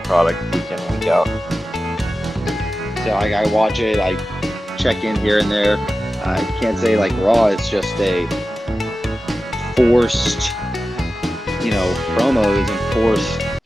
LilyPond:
<<
  \new Staff \with { instrumentName = "Clean electric guitar" } { \time 4/4 \key e \mixolydian \tempo 4 = 123 b'4 cis''4 a'8 cis''4 a'8 | cis''4 gis'4 fis'8 gis'4 b'8 | b'4 cis''4 a'8 cis''4 a'8 | cis''4 a'4 gis'8 a'4 cis''8 |
b'4 cis''4 a'8 cis''4 a'8 | cis''4 gis'4 fis'8 gis'4 b'8 | \key e \major b'4 r8 gis'4 b'4 cis''8 | }
  \new Staff \with { instrumentName = "Trumpet" } { \time 4/4 \key e \mixolydian r1 | r1 | r1 | r1 |
r1 | r1 | \key e \major fis'8 gis'8 b'8 b'8 cis''4. r8 | }
  \new Staff \with { instrumentName = "Clean electric guitar" } { \clef bass \time 4/4 \key e \mixolydian << { gis'8 cis'8 gis4. gis8 cis'8 gis'8 | fis'4 b16 cis'16 gis2~ gis8 | e'4 b16 cis'16 a4. a8 cis'8 | fis'4 cis'8 a4. a8 gis'8~ |
gis'8 cis'8 gis4. gis8 cis'8 gis'8 | <e gis cis' fis'>4 cis'8 gis4. gis8 cis'8 | \key e \major r8 cis'8 gis8 e'16 fis'16 gis8 cis'4 cis'8 | } \\ { a,4. e,8 e4. a,8 | e,8 e4. b,8 e4 e,8 | fis,8 fis4. cis8 fis4. | b,8 d4. fis,8 d4 a,8 |
e4. e,8 e4. a,8 | e,8 e4. b,8 e4. | e,2. e4 | } >> }
  \new Staff \with { instrumentName = "Fingered electric bass" } { \clef bass \time 4/4 \key e \mixolydian a,,8. a,,8 r8 a,8 r16 a,16 r16 a,,16 r16 e,8 | e,,8. b,,8 r8 b,,8. e,16 r16 e,16 r16 cis,16 r16 | fis,,8. fis,,8 r8 fis,8 r16 fis,16 r16 fis,,16 r16 cis,8 | b,,8. fis,8 r8 fis,8. b,16 r16 gis,,16 r16 a,,16 r16 |
a,,8. a,,8 r8 a,8 r16 a,16 r16 a,,16 r16 fis,,8 | e,,8. b,,8 r8 b,,8. e,16 r16 e,16 r16 e,,16 r16 | \key e \major e,,8. e,16 r16 e,,8 cis,16 r16 e,,16 r16 b,,8 e,,8 e,,16 | }
  \new DrumStaff \with { instrumentName = "Drums" } \drummode { \time 4/4 cymr8 cymr8 <cymr sn>8 <cymr sn>16 <bd sn>16 cymr8 <bd cymr>8 <cymr sn>8 cymr8 | <bd cymr>8 <cymr sn>16 bd16 <cymr sn>16 bd16 cymr8 cymr8 <bd cymr>8 <cymr sn>8 <bd cymr>8 | <bd cymr>8 cymr8 <cymr sn>8 cymr16 bd16 cymr8 <bd cymr>16 sn16 <cymr sn>8 cymr8 | <bd cymr>8 cymr16 bd16 <cymr sn>16 bd16 cymr8 cymr8 <bd cymr>8 <cymr sn>8 <bd cymr>8 |
cymr16 sn16 cymr8 <cymr sn>8 cymr16 bd16 cymr8 <bd cymr>8 <cymr sn>8 cymr8 | <bd cymr>8 cymr16 bd16 <cymr sn>16 bd16 cymr8 cymr8 <bd cymr>8 <cymr sn>8 sn16 sn16 | <cymc bd>16 sn16 cymr8 <cymr sn>8 cymr16 bd16 cymr8 <bd cymr>8 <cymr sn>8 cymr8 | }
>>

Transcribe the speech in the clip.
product week in week out. So I, I watch it. I check in here and there. I can't say like Raw. It's just a forced, you know, promos and forced